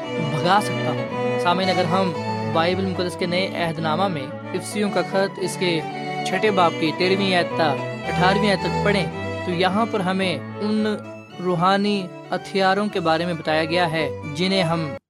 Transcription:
0.03 B2 B3 D4 D5
0.18 A3
0.31 B3
0.43 A3 E4 E5
0.56 B2 B3 D4 D5
0.71 A3
0.84 B3
0.97 A3 C#4 C#5
1.09 B2 B3 B4
1.23 A3
1.37 B3
1.50 A3
1.62 A2 A3 F#4 F#5
1.76 F#3
1.88 A3 B4 B5
2.02 F#3
2.14 A2 A3 A4 A5
2.28 F#3
2.42 A3
2.53 F#3 G4 G5
2.66 G2 D3 F#4 F#5
2.82 E3
2.94 D3 E4 E5
3.08 E3
3.20 A2 A3 D4 D5
3.35 E3
3.49 A3
3.62 E3
3.75 A2 A3 C#4 C#5
4.03 D4
4.30 A2 C#4
4.43 D4 D5
4.56 F#4 F#5
4.71 B3 E4 E5
4.84 D3 A3 F#4 F#5
4.97 F#3
5.11 A3 B4 B5
5.25 F#3
5.37 D3 A3 A4 A5
5.51 F#3
5.64 A3
5.78 F#3 G4 G5
5.90 D3 A3 F#4 F#5
6.05 F#3
6.18 A3
6.31 F#3 E4 E5
6.45 B2 B3 D4 D5
6.58 A3
6.72 B3
6.85 A3 E4 E5
6.99 B2 B3 D4 D5
7.11 A3
7.25 B3
7.38 A3 C#4 C#5
7.51 B2 B3 B4
7.65 A3
7.77 B3 E4 E5
7.91 A3
8.03 E2 G3 G4 G5
8.17 B3
8.30 G3 B4 B5
8.44 B3
8.56 E2 G3 A4 A5
8.71 B3
8.84 G3
8.97 B3 G4 G5
9.10 G2 G3 E4 E5
9.24 B3
9.38 G3
9.51 B3 D4 D5
9.65 A2 C#4 D4 D5
9.80 A3
9.94 C#4
10.07 A3
10.20 A2 C#4 E4 C#5
10.48 A4
10.76 A2 C#4 C#5 C#6
11.03 E4 E5 E6
11.30 D3 F#4 F#5 F#6
11.57 D4 D5 D6
11.84 D3 E4 E5 E6
12.24 F#4 F#5 F#6
12.38 D3 G4 G5 G6
12.63 F#4 F#5 F#6
12.90 G2 E4 E5 E6
13.30 D4 D5 D6
13.42 G2 C#4 C#5 C#6
13.69 B3 B4 B5
13.95 G2 B3 B4 B5
14.22 D4 D5 D6
14.48 G2 E4 E5 E6
14.75 C#4 C#5 C#6

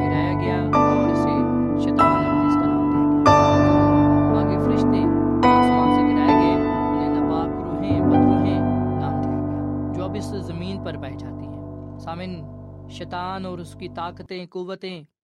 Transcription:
Already playing: G1 D2 B4 F#5 B5
0.14 D3
0.45 A3
0.73 B3 D5 A5 D6
1.05 E4
1.37 B3
1.69 D3
1.99 D2 E5 B5 E6
2.32 D3
2.61 D2
2.94 D3
3.26 G1 D5 A5 D6
3.59 D2
3.93 D3
4.30 A3
4.65 B3
5.03 E4
5.43 B3 B4 F#5 B5
5.85 D3
6.28 D2 A4 E5 A5
6.74 D3
7.22 D2
7.71 D3
7.90 G1
7.94 D2
7.99 F#3
8.03 B3 D4
8.12 B4 G5

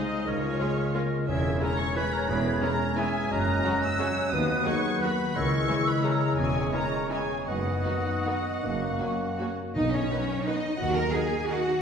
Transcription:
Already playing: C3 G#3 D#4 C5 D#5 D#6
0.26 C#2 C#3 G#3 C#4 F4 A#4 C#5 F6
0.44 G#3
0.59 G#3 C#4 F4 G#4
0.78 G#4
0.94 G#3 C#4 F4 A#4
1.12 G#4
1.28 E1 E2 G#3 C#4 E4 G#4 E5 G#6
1.45 G#3
1.60 E3 G#3 C#4 E4 A#4 C#5 A#5
1.79 C#5 C#6
1.95 E3 G#3 C#4 E4 G#4 B4 B5
2.13 A#4 A#5
2.28 E1 E2 G#4 B4 B5
2.45 G#3
2.62 E3 G#3 C#4 E4 A#4 A#5
2.80 C#5
2.96 E3 G#3 C#4 E4 G#4 E5 G#5
3.15 C#5
3.31 F#1 F#2 C#4 A#4 D#5 A#5 F#6
3.48 F#3
3.65 C#3 F#3 C#4 F#4
3.83 C#5 E5 E6
3.99 C#3 F#3 C#4 F#4 C#5
4.16 C#5
4.32 D#2 D#3 B3 B4 D#5 D#6
4.49 D#4
4.66 D#3 F#3 B3 F#4 G#4 B4 C#5 C#6
4.85 F#4
5.02 D#3 F#3 B3 F#4 B4 D#5 B5
5.19 F#4
5.35 C#2 C#3 G#3 E4 A#4 C#5 C#6 E6
5.52 G#3
5.69 E3 G#3 C#4 E4 G#4
5.87 B4 C#5 B5
6.04 E3 G#3 C#4 E4 G#4 A#4 C#5 A#5
6.38 E1 E2 C#4 G#4 G#5 C#6
6.56 G#3
6.73 E3 G#3 C#4 E4 A#4 A#5
6.92 C#5
7.10 E3 G#3 C#4 E4 G#4 G#5
7.30 C#5
7.47 F#1 F#2 B3 D#4 F#4 D#5 F#5 D#6
7.67 B3
7.86 D#3 B3 D#4 F#4
8.26 D#3 B3 D#4 F#4 B4
8.46 D#5
8.63 F#1 F#2 A#3 C#4 C#6
9.00 F#3 A#3 C#4 F#4
9.20 C#5
9.39 F#3 A#3 C#4 F#4 A#4
9.59 C#5
9.76 B1 B2 D#4 D#5
9.94 F#3 C#4 C#5
10.11 B3 D#4 F#4 B4 F#5
10.30 D#5
10.47 B3 D#4 B4 D#5 F#5
10.65 F#3
10.81 D#2 D#3 F#4 F#5
10.97 D#4 A#4 A#5
11.14 A#3 D#4 F#4 G#4 A#4 F#5 G#5
11.32 D#5
11.49 A#3 D#4 F#4 A#4 F#5
11.68 D#4

